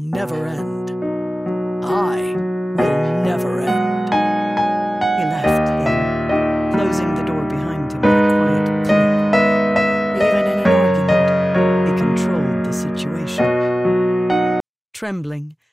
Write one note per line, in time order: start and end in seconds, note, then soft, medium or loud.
0.13 2.76 B2 soft
0.58 1.44 F#3 soft
1.02 2.75 D#4 soft
1.46 2.33 F#3 soft
1.89 2.76 F#4 soft
2.35 2.78 F#3 soft
2.78 5.40 B2 soft
2.78 4.09 G#4 soft
2.78 3.71 D#5 medium
3.24 4.97 F#3 soft
3.67 5.40 G#3 soft
3.67 4.14 F#5 medium
4.12 5.40 D#4 soft
4.12 4.55 G#5 medium
4.57 5.03 G#5 medium
5.01 5.46 F#5 medium
5.44 8.00 D#2 medium
5.44 6.30 G4 soft
5.44 5.84 D#5 medium
5.86 7.56 A#2 soft
5.86 6.31 E5 medium
6.29 8.00 D#3 soft
6.29 7.57 G4 soft
6.29 7.56 D#5 medium
6.74 8.00 G3 soft
8.03 10.62 G#2 medium
8.03 9.30 D#4 medium
8.03 8.93 B4 medium
8.47 10.17 D#3 soft
8.89 10.61 G#3 soft
8.89 9.30 D#5 medium
9.33 10.61 B3 medium
9.33 9.74 E5 loud
9.76 10.18 E5 medium
10.20 10.67 D#5 medium
10.65 13.35 F#2 medium
10.65 11.54 A#4 medium
10.65 11.12 C#5 medium
11.09 12.89 C#3 soft
11.09 11.56 D#5 medium
11.54 13.35 F#3 soft
11.54 12.89 A#4 soft
11.54 12.88 C#5 medium
12.01 13.35 A#3 soft
13.38 14.60 B2 soft
13.38 14.60 F#4 soft
13.38 14.33 D#5 medium
13.85 14.60 F#3 soft
14.30 14.60 D#4 soft
14.30 14.60 F#5 medium